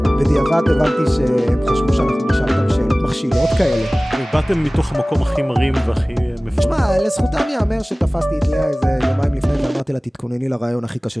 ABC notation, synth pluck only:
X:1
M:4/4
L:1/16
Q:1/4=147
K:Glyd
V:1 name="Synth pluck"
d'3 c' d'2 f'2 e'8 | d'3 c' d'2 f'2 e'4 d'4 | e3 c d2 f2 e8 | d3 c d2 f2 e8 |
d3 c d2 f2 e8 | d3 c d2 f2 e4 d4 |]